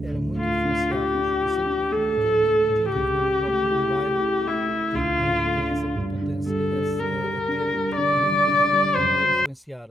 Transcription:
Already playing: D2
0.12 A2
0.37 A3 F4
0.65 D4
0.90 F4 G4
1.15 D4
1.40 F4
1.66 D4
1.91 A3 A4
2.16 A2
2.43 A3
2.69 A2
2.92 C#2 G4
3.21 C#3
3.47 A3
3.71 E4
3.97 A3
4.21 E4
4.44 A3 E4
4.69 E4
4.94 D2 F4
5.19 A2
5.45 A3
5.71 D4
5.95 G2
6.21 D3
6.46 G3 A4
6.73 D4
7.00 G3 A#4
7.24 G4
7.48 D4
7.74 G3
7.97 D3 D5
8.22 G3
8.48 D3
8.72 G3
8.95 F#2 C5
9.22 F#3

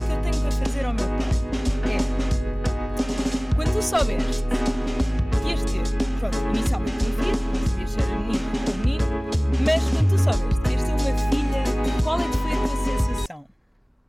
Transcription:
Already playing: B3 G#4
0.00 G#1 D#4 F#4 G#4
0.32 closed hi-hat
0.51 closed hi-hat
0.65 snare, closed hi-hat
0.98 B3 D#4 F#4 G#4, closed hi-hat
1.19 snare
1.31 kick, closed hi-hat
1.52 snare
1.65 F#1, snare, closed hi-hat
1.83 B3 D#4 F#4 G#4, snare
1.99 snare, closed hi-hat
2.19 snare
2.31 kick, closed hi-hat
2.64 B3 D#4 F#4 G#4, kick, closed hi-hat
2.99 snare, closed hi-hat
3.08 snare, closed hi-hat
3.17 snare, closed hi-hat
3.25 snare, closed hi-hat
3.31 snare, closed hi-hat
3.51 kick
3.65 B3 D#4 F#4 G#4, kick, closed hi-hat
3.99 D#1, closed hi-hat
4.18 snare
4.32 closed hi-hat
4.51 B3 D#4 F#4 G#4, snare
4.66 snare, closed hi-hat
4.86 snare
5.00 G#1, snare, closed hi-hat
5.19 kick
5.32 F#1 A3 C#4 E4 G#4, kick, closed hi-hat
5.67 closed hi-hat
5.85 closed hi-hat
6.00 snare, closed hi-hat
6.32 A3 C#4 E4 G#4, closed hi-hat
6.53 snare
6.66 kick, closed hi-hat
6.86 snare
7.00 E1, snare, closed hi-hat
7.18 A3 C#4 E4 G#4, snare
7.34 snare, closed hi-hat
7.53 snare
7.66 kick, closed hi-hat
7.98 A3 C#4 E4 G#4, kick, closed hi-hat
8.33 snare, closed hi-hat
8.53 snare
8.66 snare, closed hi-hat
8.84 kick
8.99 A3 C#4 E4 G#4, kick, closed hi-hat
9.32 C#2, closed hi-hat
9.52 snare
9.65 A3 C#4 E4 G#4, snare, closed hi-hat
9.76 snare, closed hi-hat
9.85 snare, closed hi-hat
9.92 snare, closed hi-hat
10.00 F#2
10.18 A3 C#4 E4 G#4
10.32 E1, closed hi-hat
10.51 kick
10.64 G#1 G#3 B3 D#4 F#4 G#4 B4 G#5, kick, closed hi-hat, shaker
10.85 shaker
10.98 closed hi-hat, shaker
11.17 closed hi-hat, shaker
11.32 snare, closed hi-hat, shaker
11.52 shaker
11.65 B3 D#4 F#4 G#4, closed hi-hat, shaker
11.84 snare, triangle, shaker
11.99 B5, kick, closed hi-hat, shaker
12.18 snare, shaker
12.32 F#1, snare, closed hi-hat, shaker
12.50 B3 D#4 F#4 G#4, snare, shaker
12.65 snare, closed hi-hat, shaker
12.86 snare
12.98 kick, closed hi-hat, shaker
13.18 triangle, shaker

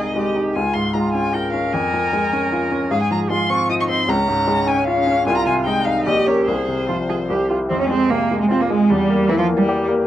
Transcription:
Already playing: C2 C3 G#3 D#4 G#4 D#5
0.16 G#3 G4
0.35 D#4
0.54 C#2 F4 G#5
0.74 G#2 C6
0.93 G#3 F4 A#5
1.13 C#4 G#5
1.34 F4 A#4 G5
1.53 C#4 F5
1.73 F2 G#5
1.94 F3
2.13 G#3
2.33 C#4
2.52 F4
2.72 C#4
2.91 G#2 G#4 F5
3.02 G#5
3.11 F3 A#5
3.30 G#3 F4 C6
3.50 C4 C#6
3.69 D#4 F4 D#6
3.81 C#6
3.89 C4 C6
4.08 C#2 C#4 A#5
4.28 G#2
4.48 G#3
4.67 C#4 G#5
4.87 F4 F5
5.07 C#4
5.26 C2 F4 G#5
5.37 A#5
5.46 C3 G#5
5.65 G#3 D#4 G5
5.85 D#4 F5
6.06 A#1 G4 D#5
6.27 C#4 A#4 C#5
6.47 C2 G#4 C5
6.68 C3
6.88 F3 F4
7.09 F4 G#4
7.29 C2 G4
7.49 E4 F4 G4
7.69 F2 C4
7.80 C#4
7.89 G#3 C4
8.10 C3 A#3
8.31 G#3
8.41 G#3
8.50 C4 F4
8.60 A#3
8.69 G#3
8.89 E2 G3
9.09 A#3
9.28 E3 E4
9.38 F3 F4
9.49 A#3
9.57 G3
9.68 G4
9.88 A#3

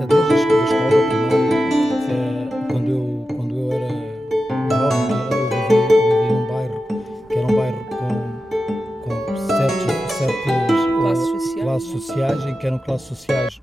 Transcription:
Already playing: E3
0.09 C#3 A4
0.29 D3 E4
0.50 A4
0.70 C4 E4
0.89 D3 A4
1.10 E4
1.30 C4 A4
1.48 D3 E4
1.71 D4
1.90 C4
2.09 D3
2.51 C4
2.69 D3
3.29 D3
3.71 A4
3.89 D3
4.31 A4
4.49 C3
4.70 E5
4.90 B2 C#5
5.09 A3 E5
5.31 C#5
5.51 G4 B4
5.70 A3 A4
5.90 A4
6.11 G4
6.29 A3
6.90 A3
7.30 A4
7.48 A3 A4
7.91 G4
8.10 A3
8.51 A4
8.68 A3
9.10 C#5
9.28 G3
9.49 E5
9.68 F#3 C#5
9.88 E3 G#4 B4 E5
10.09 C#5
10.28 G#4 B4
10.47 E3 G4
10.69 E4
12.09 E5
12.29 E3 E5
12.88 E3
13.29 C#5 E5

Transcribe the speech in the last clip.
desde a da escola da primária. Uh, quando, eu, quando eu era jovem, né, era, eu, vivia, eu vivia num bairro que era um bairro com com certos, certas classes, sociais, classes é? sociais, em que eram classes sociais